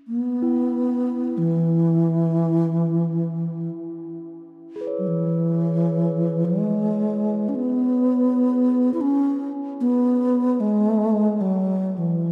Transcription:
0.08 B3
0.42 E4
1.38 E3
4.76 G#4
4.81 B4
4.87 C#5
4.99 F#3
5.07 E3
6.45 G#3
7.49 C#4
7.55 B3
8.94 E4
9.01 C#4
9.80 B3
10.60 G#3
11.41 F#3
11.98 E3

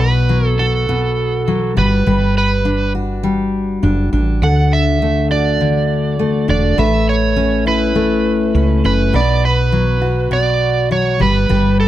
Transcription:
Already playing: B1 B2 B4
0.00 B4
0.29 F#3
0.47 A4
0.59 F#4 A4
0.89 B2
1.48 F#3
1.77 G1 G3 B4
2.07 G1 G3 B4
2.38 B4
2.65 D4
2.95 F#4
3.23 G3
3.83 F#1 D4
4.13 A1 D4
4.42 D2 D3 A4 F#5
4.73 E5
5.02 A3
5.31 F#4 D5
5.61 D3
6.19 A3
6.48 E1 D4 D5
6.78 A1 A3 B4 E5
7.09 C#5
7.36 C#4
7.66 E4 B4
7.95 A3
8.55 C#2 C#4
8.84 F#1 C#4 B4
9.13 B1 B2 B4 D5
9.45 B4
9.72 F#3
10.01 F#4
10.31 B2 D5
10.91 F#3 C#5
11.20 G1 G3 B4
11.49 G1 G3 B4
11.80 A4

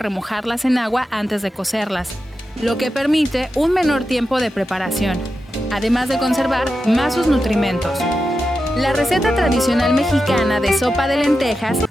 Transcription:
1.82 ride
1.99 kick
2.10 G1, hi-hat pedal, ride
2.39 ride
2.56 snare
2.67 G1 A3 D4 G4 C5, hi-hat pedal, ride
2.85 ride
2.96 ride
3.25 G1, hi-hat pedal, ride
3.43 ride
3.54 ride
3.82 G1 A3 D4 G4 C5, hi-hat pedal, ride
4.11 ride
4.39 G1, hi-hat pedal, ride
4.68 ride
4.85 A3 D4 G4 C5
4.96 G1, hi-hat pedal, ride
5.14 ride
5.25 ride
5.53 G1 A3 D4 G4 C5, hi-hat pedal, ride
5.70 ride
5.82 ride
5.92 snare
6.01 snare
6.09 G1 F3 F4, hi-hat pedal, ride
6.27 E3 E4, ride
6.37 C2, ride
6.57 C3 C4
6.66 E2 B2 B3, hi-hat pedal, ride
6.84 A2 A3, ride
6.95 D2 B2 B3, ride
7.13 snare
7.23 C2 C3 A3 C4 D4 B4, hi-hat pedal, ride
7.27 G4
7.42 A2 A3, ride
7.53 A#1 A#2 A#3, ride
7.70 C3 C4
7.81 F2 C#3 C#4, hi-hat pedal, ride
7.99 F3 A#3 D#4 F4 G4, ride
8.10 D#2, ride
8.38 C#2 F3 F4, hi-hat pedal, ride
8.55 D#3 D#4, ride
8.66 G#1, ride
8.85 C3 C4
8.94 A#1 A#2 A#3, hi-hat pedal, ride
9.07 G2 G3
9.11 G#2 F3 A#3 D#4 G4, ride
9.16 G#3
9.22 C2 A#2 A#3, ride
9.41 F3 A#3 D#4 G4
9.51 D#2 C3, hi-hat pedal, ride
9.56 C4
9.68 D3, ride
9.73 D4
9.79 F2 D#3 D#4, ride
9.97 F3 F4, ride
10.08 G2 D3 D4, hi-hat pedal
10.26 C3 D3 G3 C4 F4, ride
10.37 D2, ride
10.66 E2 G3 G4, hi-hat pedal, ride
10.83 F3 F4, ride
10.94 D#2, ride
11.13 D3 D4
11.22 D2 C3 C4, hi-hat pedal, ride
11.41 A#2, ride
11.45 A#3
11.51 G2, ride
11.69 D3 G3 C4 F4
11.79 D#2 A3, hi-hat pedal, ride

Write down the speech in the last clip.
remojarlas en agua antes de cocerlas, lo que permite un menor tiempo de preparación, además de conservar más sus nutrimentos. La receta tradicional mexicana de sopa de lentejas